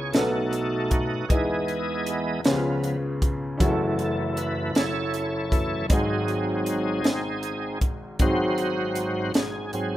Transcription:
Already playing: C#2 C#3 B3 C#4 E4 G#4 C#5
0.12 B1 B2 A3 B3 D#4 F#4 A4, snare, closed hi-hat
0.51 A4, closed hi-hat
0.90 F#4, kick, closed hi-hat
1.29 E2 E3 G#3 B3 D#4 E4 G#4 D#5, kick, closed hi-hat
1.68 closed hi-hat
2.06 closed hi-hat
2.44 C#2 C#3 F3 B3 C#4 F4 G4, snare, closed hi-hat
2.53 G#4
2.84 closed hi-hat
3.22 kick, closed hi-hat
3.57 F#1 F#2 E3 C#4 E4 F#4, kick, closed hi-hat
3.62 A3 G#4
3.68 A4
3.99 A4, closed hi-hat
4.37 B4, closed hi-hat
4.75 E4 A4 C#5, snare, closed hi-hat
5.14 closed hi-hat
5.51 F#2 E3 A3, kick, closed hi-hat
5.89 G#1 G#2 F#3 C4 D#4 F#4 G#4, kick, closed hi-hat
5.93 G#4
6.28 closed hi-hat
6.66 closed hi-hat
7.04 snare, closed hi-hat
7.43 closed hi-hat
7.81 kick, closed hi-hat
8.19 G#1 G#2 F#3 C4 D#4 F#4 G#4 C5, kick, closed hi-hat
8.58 closed hi-hat
8.95 closed hi-hat
9.34 G#4, snare, closed hi-hat
9.73 G#2 F#3 C4 G#4, closed hi-hat

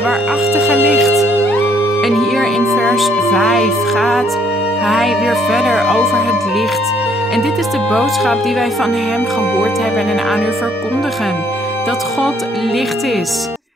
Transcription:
0.02 G#2 G#4 C5 F5
1.57 D6
2.11 A#2 G4 D5 C6
3.18 G#2 F4
3.74 G#4
4.25 G2 A#4 D#5 A#5
4.82 D5
5.35 C6
6.49 G#2 C5 A#5
7.06 A#4
7.62 C5 G#5
8.19 G#4
8.72 G2 A#4 G5
9.26 C5
9.82 D5
10.36 D#5
10.92 G#2 F4 C5 G5
11.52 G4
12.09 A#2 G#4 A#4
12.69 G#4 F5
13.31 D#2 G4 A#4 F5

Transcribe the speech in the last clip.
waarachtige licht. En hier in vers 5 gaat hij weer verder over het licht. En dit is de boodschap die wij van hem gehoord hebben en aan u verkondigen: dat God licht is